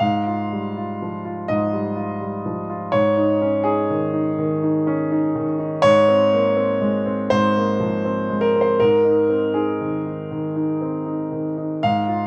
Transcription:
0.00 G#2 F5
0.27 F4
0.52 G3
0.77 F4
1.02 F3
1.25 F4
1.48 G#2 D#5
1.73 G3
1.96 F4
2.21 G3
2.46 F3
2.70 F4
2.92 G#2 C#5
3.17 D#4
3.42 C#4
3.64 D#4 G#4
3.90 D#3
4.13 D#4
4.38 D#3
4.63 D#4
4.87 C#4
5.12 D#4
5.35 D#3
5.59 D#4
5.82 G#2 C#5
6.09 C4
6.33 A#3
6.56 C4
6.81 G#3
7.06 C4
7.30 G#2 C5
7.56 A#3
7.80 F3
8.05 C4
8.30 G#3
8.41 A#4
8.56 C4
8.61 C5
8.80 G#2 A#4
9.04 D#4
9.29 C4
9.54 D#4 G#4
9.81 D#3
10.06 D#4
10.31 D#3
10.56 D#4
10.81 C4
11.06 D#4
11.32 D#3
11.57 D#4
11.83 G#2 F5
12.08 F4

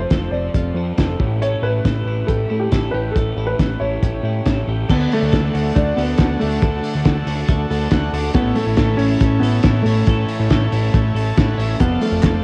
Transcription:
Already playing: F3 C4 F4 A4 C5
0.00 C5
0.10 F1 A4, kick, snare, closed hi-hat
0.31 F1 C4 F4 A4 C5 D5
0.54 F1 F4, kick, closed hi-hat
0.74 F2 C4 F4 A4 C5
0.96 F1 C4 F4 A4 C5, kick, snare, closed hi-hat
1.19 A1 A2 C#4 E4 G4 A4, kick
1.41 A2 A3 C#4 E4 G4 A4 C#5, closed hi-hat
1.62 A1 C#4 E4 G4 A4 B4
1.85 A1 A4, kick, snare, closed hi-hat
2.05 A1 C#4 E4 G4 A4
2.27 A1 G4 A4, kick, closed hi-hat
2.49 A2 C#4 E4 G4 A4
2.60 G4
2.71 A1 C#4 E4 G4 A4, kick, snare, closed hi-hat
2.91 A1 C#4 E4 G4 A4 B4
3.11 A2 A3 C#4 E4 G4 A4
3.16 A1, kick, closed hi-hat
3.37 A1 C#4 E4 G4 A4
3.47 B4
3.59 A1 A4, kick, snare, closed hi-hat
3.80 A1 C#4 E4 G4 A4 C#5
4.03 A1 G4, kick, closed hi-hat
4.23 A2 C#4 E4 G4 A4
4.44 A1 C#4 E4 G4 A4, kick, snare, closed hi-hat
4.67 A1 C#4 E4 G4 A4
4.88 D2 D3 A3 B3 D4 F#4 A4, kick, crash
5.12 A3 D4, open hi-hat
5.23 D2 D4 F#4 A4
5.32 D2 A4, kick, snare, closed hi-hat
5.43 D4 F#4 A4
5.53 D2 F#4, open hi-hat
5.75 D2 A3 D4, kick, closed hi-hat
5.96 D2 A3 B3 D4 F#4 A4, open hi-hat
6.18 D2 A3 D4 F#4, kick, snare, closed hi-hat
6.22 A4
6.40 D2 A3 D4 F#4 A4, open hi-hat
6.62 D2 D3 A3 D4 F#4 A4, kick, closed hi-hat
6.83 D4, open hi-hat
6.95 D2 D4 F#4 A4
7.04 D2 A4, kick, snare, closed hi-hat
7.17 D4 F#4 A4
7.26 D2 F#4, open hi-hat
7.48 D2 A3, kick, closed hi-hat
7.70 D2 A3 D4 F#4 A4 A5, open hi-hat
7.91 D2 A3 D4 F#4 A4 F#5, kick, snare, closed hi-hat
8.13 D2 A3 D4 F#4 A4 D5, open hi-hat
8.34 A1 A2 E3 A3 B3 C#4 E4 A4, kick, closed hi-hat
8.55 A3 C#4, open hi-hat
8.67 A1 A3 C#4 E4 A4
8.77 A1 A4, kick, snare, closed hi-hat
8.87 A3 C#4 E4 A4
8.97 A1 C#4 E4, open hi-hat
9.21 A1 A3, kick, closed hi-hat
9.40 A1 A3 B3 C#4 E4, open hi-hat
9.44 A4
9.63 A1 A3 C#4 E4 A4, kick, snare, closed hi-hat
9.82 A1 A3 C#4, open hi-hat
9.86 E4 A4
10.06 A1 A2 E3 A3 C#4 E4 A4, kick, closed hi-hat
10.29 C#4, open hi-hat
10.39 A1 A3 C#4 E4 A4
10.50 A1 A4, kick, snare, closed hi-hat
10.61 A3 C#4 E4 A4
10.72 A1 E4, open hi-hat
10.94 A1 A3, kick, closed hi-hat
11.15 A1 A3 C#4 E4 A4 A5, open hi-hat
11.36 A1 A3 C#4 E4 A4 F#5, kick, snare, closed hi-hat
11.58 A1 A3 C#4 E4 A4 E5, open hi-hat
11.79 F1 D3 F3 B3 C4 D4 F4 A4 C5, kick, closed hi-hat
12.01 A3 F4, open hi-hat
12.12 F1 C4 F4 A4 C5
12.23 F1 A4, kick, snare, clap, closed hi-hat
12.33 C4 F4 A4 C5

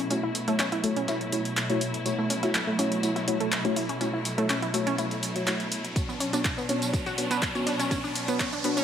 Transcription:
Already playing: B2 F#3 A3 E4, riser
0.10 A3 C#4 E4 F#4 C#5, closed hi-hat, tambourine
0.23 E4
0.35 open hi-hat, tambourine
0.48 A3 E4 F#4 C#5, closed hi-hat
0.59 C#4, snare, clap, closed hi-hat, tambourine
0.72 E4, closed hi-hat
0.84 A3 E4 F#4 C#5, open hi-hat, tambourine
0.97 C#4, closed hi-hat
1.08 A3 E4 F#4 C#5, snare, closed hi-hat, tambourine
1.21 closed hi-hat
1.32 A3 E4 F#4 C#5, open hi-hat, tambourine
1.45 closed hi-hat
1.57 snare, clap, closed hi-hat, tambourine
1.70 A3 E4 F#4 C#5, closed hi-hat
1.81 open hi-hat, tambourine
1.94 closed hi-hat
2.06 A3 E4 F#4 C#5, closed hi-hat, tambourine
2.19 A3
2.30 C#4, open hi-hat, tambourine
2.43 A3 E4 F#4 C#5, snare, closed hi-hat
2.54 snare, clap, closed hi-hat, tambourine
2.67 A3
2.79 A3 C#4 E4 F#4 C#5, open hi-hat, tambourine
2.92 closed hi-hat
3.03 A3 E4 F#4 C#5, closed hi-hat, tambourine
3.16 E4, snare, closed hi-hat
3.28 A3 E4 F#4 C#5, open hi-hat
3.40 A3, closed hi-hat
3.52 snare, clap, closed hi-hat, tambourine
3.65 A3 C#4 E4 F#4 C#5, closed hi-hat
3.76 E4, open hi-hat
3.89 C#4, closed hi-hat
4.01 A3 C#4 E4 F#4 C#5, closed hi-hat, tambourine
4.14 E4
4.25 open hi-hat, tambourine
4.38 A3 E4 F#4 C#5, closed hi-hat
4.49 C#4, snare, clap, closed hi-hat, tambourine
4.62 E4, closed hi-hat
4.74 A3 E4 F#4 C#5, open hi-hat, tambourine
4.87 C#4, closed hi-hat
4.98 A3 E4 F#4 C#5, closed hi-hat, tambourine
5.11 closed hi-hat
5.23 open hi-hat, tambourine
5.36 A3 E4 F#4 C#5, closed hi-hat
5.47 A3 E4 F#4 C#5, snare, clap, closed hi-hat, tambourine
5.60 closed hi-hat
5.72 open hi-hat, tambourine
5.85 closed hi-hat
5.96 B2 B3 C#4 D4 F#4 C#5, kick, closed hi-hat, tambourine
6.09 B3, tambourine
6.20 C#4, open hi-hat, tambourine
6.33 B3 D4 F#4 C#5, snare, closed hi-hat, tambourine
6.45 kick, snare, clap, closed hi-hat, tambourine
6.58 B3, tambourine
6.69 B3 C#4 D4 F#4 C#5, open hi-hat, tambourine
6.82 closed hi-hat, tambourine
6.93 B3 F#4, kick, closed hi-hat, tambourine
7.06 F#4, snare, closed hi-hat, tambourine
7.18 B3 D4 F#4 C#5, open hi-hat, tambourine
7.31 B3, snare, closed hi-hat, tambourine
7.42 kick, snare, clap, closed hi-hat, tambourine
7.55 B3 C#4 D4 F#4 C#5, closed hi-hat, tambourine
7.67 D4, open hi-hat
7.79 C#4, closed hi-hat, tambourine
7.91 B3 C#4 D4 F#4 C#5, kick, closed hi-hat, tambourine
8.04 D4, tambourine
8.15 open hi-hat, tambourine
8.28 B3 D4 F#4 C#5, closed hi-hat, tambourine
8.40 C#4, kick, snare, clap, closed hi-hat, tambourine
8.53 D4, closed hi-hat, tambourine
8.64 B3 D4 F#4 C#5, open hi-hat, tambourine
8.77 C#4, closed hi-hat, tambourine

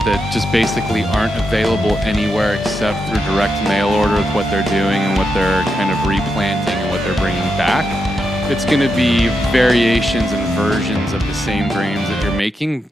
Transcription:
Already playing: G1 G2 D3 G3 D4 A#5
0.01 kick
0.13 G1 G5, kick, open hi-hat
0.38 G1, open hi-hat
0.63 G1, snare, open hi-hat
0.89 F2 F5, open hi-hat
1.13 G1 G2 D3 G3 E5, kick, open hi-hat
1.39 G1, kick, open hi-hat
1.64 F2, snare, open hi-hat
1.89 G1, kick, open hi-hat
2.02 kick
2.14 G1 D5, kick, open hi-hat
2.40 C2, open hi-hat
2.65 G1, snare, open hi-hat
2.89 G1 G5, open hi-hat
3.13 D2 D3 A3 D4, kick, crash
3.17 F5
3.39 D2, open hi-hat
3.64 D2 A5, snare, open hi-hat
3.89 D2, open hi-hat
4.04 kick
4.16 D2 F5, kick, open hi-hat
4.40 D2, open hi-hat
4.66 D2, snare, open hi-hat
4.90 C3 A3 D4 G5, open hi-hat
4.95 D3
5.15 D2 D3 A3 D4 A5, kick, open hi-hat
5.41 D2, open hi-hat
5.65 C3, snare, open hi-hat
5.91 D2, open hi-hat
6.05 kick
6.17 D2 F5, kick, open hi-hat
6.40 G2, open hi-hat
6.66 D2 D5, snare, open hi-hat
6.89 F#1 A3 D4, open hi-hat
6.95 D3
7.15 G1 G2 D3 G3 F5, kick, open hi-hat
7.40 G1, open hi-hat
7.65 G1 G5, snare, open hi-hat
7.92 G1, open hi-hat
8.05 kick
8.18 G1 D5, kick, open hi-hat
8.42 G1, open hi-hat
8.67 G1 D5, snare, open hi-hat
8.92 F2 D3 G3, open hi-hat
8.97 G2
9.11 D5
9.17 C2 C3 G3 C4 E5, kick, open hi-hat
9.44 C2, kick, open hi-hat
9.68 A#2, snare, open hi-hat
9.95 C2, kick, open hi-hat
10.08 kick
10.20 C2, kick, open hi-hat
10.44 F2, open hi-hat
10.70 C2, snare
10.94 E2 G3 C4, mid tom
10.98 C3
11.07 floor tom
11.20 D2 D3 A3 D4, kick, open hi-hat
11.46 D2 D3 A3 G5, open hi-hat
11.61 F5
11.70 A2 D3 A3 G5, snare, open hi-hat
11.86 F5
11.96 F2 D3 A3 D4 D5, open hi-hat
12.10 C5
12.20 D2 D3 A3 D5, kick, open hi-hat

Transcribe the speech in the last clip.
that just basically aren't available anywhere except through direct mail order with what they're doing and what they're kind of replanting and what they're bringing back. It's going to be variations and versions of the same grains that you're making,